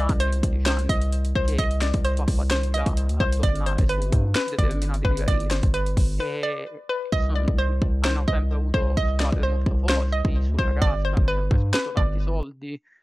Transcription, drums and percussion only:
0.09 kick medium
0.09 closed hi-hat medium
0.20 closed hi-hat medium
0.32 closed hi-hat medium
0.43 kick loud
0.43 closed hi-hat medium
0.65 finger snap medium
0.65 snare loud
0.65 closed hi-hat medium
0.79 closed hi-hat medium
0.89 kick loud
0.89 closed hi-hat medium
1.02 closed hi-hat medium
1.12 closed hi-hat medium
1.25 closed hi-hat medium
1.35 kick medium
1.48 closed hi-hat medium
1.58 kick loud
1.58 closed hi-hat loud
1.71 closed hi-hat medium
1.81 finger snap medium
1.81 snare medium
1.81 closed hi-hat medium
1.94 kick loud
1.94 closed hi-hat medium
2.05 closed hi-hat medium
2.17 closed hi-hat medium
2.28 kick loud
2.28 open hi-hat medium
2.50 finger snap medium
2.50 snare loud
2.50 closed hi-hat medium
2.63 closed hi-hat medium
2.74 closed hi-hat medium
2.86 kick loud
2.86 closed hi-hat medium
2.97 closed hi-hat medium
3.09 closed hi-hat medium
3.20 kick loud
3.32 closed hi-hat medium
3.43 kick loud
3.43 closed hi-hat loud
3.55 closed hi-hat medium
3.66 closed hi-hat medium
3.78 kick loud
3.78 closed hi-hat medium
3.89 closed hi-hat medium
4.02 closed hi-hat medium
4.12 kick loud
4.12 closed hi-hat medium
4.35 finger snap medium
4.35 snare loud
4.35 closed hi-hat medium
4.48 closed hi-hat medium
4.59 kick loud
4.59 closed hi-hat medium
4.71 closed hi-hat medium
4.82 closed hi-hat medium
4.94 closed hi-hat medium
5.05 kick medium
5.17 closed hi-hat medium
5.28 kick loud
5.28 closed hi-hat loud
5.40 closed hi-hat medium
5.50 finger snap medium
5.50 snare medium
5.50 closed hi-hat medium
5.63 kick loud
5.63 closed hi-hat medium
5.74 closed hi-hat medium
5.86 closed hi-hat medium
5.97 kick loud
5.97 open hi-hat medium
7.12 kick loud
7.48 kick medium
7.82 kick medium
8.04 finger snap medium
8.04 snare loud
8.28 kick medium
8.74 kick medium
8.97 kick loud
9.19 finger snap medium
9.19 snare medium
9.32 kick medium
9.66 kick medium
9.89 finger snap medium
9.89 snare loud
10.25 kick medium
10.59 kick medium
10.82 kick loud
11.17 kick loud
11.51 kick loud
11.73 finger snap medium
11.73 snare loud
11.97 kick loud

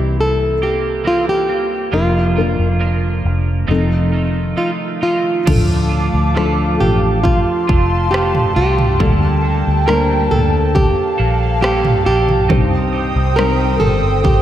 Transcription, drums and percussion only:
5.47 kick medium
5.47 floor tom medium
5.47 crash medium
6.37 cross-stick medium
6.81 floor tom soft
7.25 kick medium
7.25 floor tom medium
7.69 kick medium
8.14 cross-stick medium
8.35 floor tom medium
8.79 floor tom medium
9.00 kick medium
9.00 floor tom medium
9.89 cross-stick medium
10.31 floor tom soft
10.76 kick medium
10.76 floor tom medium
11.64 cross-stick medium
11.85 floor tom medium
12.29 floor tom medium
12.50 kick medium
12.50 floor tom loud
13.39 cross-stick medium
13.81 floor tom medium
14.25 kick medium
14.25 floor tom medium

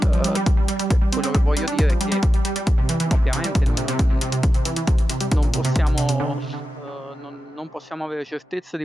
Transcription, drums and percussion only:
0.02 kick loud
0.02 closed hi-hat medium
0.13 closed hi-hat soft
0.24 closed hi-hat medium
0.35 closed hi-hat soft
0.46 kick loud
0.46 closed hi-hat medium
0.68 closed hi-hat medium
0.79 closed hi-hat soft
0.90 kick loud
0.90 closed hi-hat medium
1.12 closed hi-hat medium
1.24 closed hi-hat medium
1.35 kick loud
1.35 closed hi-hat medium
1.57 closed hi-hat medium
1.68 closed hi-hat soft
1.79 kick loud
1.79 closed hi-hat medium
1.90 closed hi-hat soft
2.01 closed hi-hat medium
2.12 closed hi-hat medium
2.23 kick loud
2.23 closed hi-hat medium
2.34 closed hi-hat soft
2.45 closed hi-hat medium
2.56 closed hi-hat medium
2.67 kick loud
2.67 closed hi-hat medium
2.89 closed hi-hat medium
3.00 closed hi-hat medium
3.11 kick loud
3.11 closed hi-hat medium
3.33 closed hi-hat medium
3.44 closed hi-hat medium
3.55 kick loud
3.55 closed hi-hat medium
3.66 closed hi-hat soft
3.77 closed hi-hat medium
3.88 closed hi-hat medium
3.99 kick loud
3.99 closed hi-hat medium
4.21 closed hi-hat medium
4.32 closed hi-hat medium
4.43 kick loud
4.43 closed hi-hat medium
4.54 closed hi-hat soft
4.65 closed hi-hat medium
4.76 closed hi-hat medium
4.87 kick loud
4.87 closed hi-hat medium
4.98 closed hi-hat soft
5.09 closed hi-hat medium
5.20 closed hi-hat medium
5.32 kick loud
5.32 closed hi-hat medium
5.43 closed hi-hat soft
5.54 closed hi-hat medium
5.65 closed hi-hat medium
5.76 kick loud
5.76 closed hi-hat medium
5.87 closed hi-hat soft
5.98 closed hi-hat medium
6.09 closed hi-hat medium

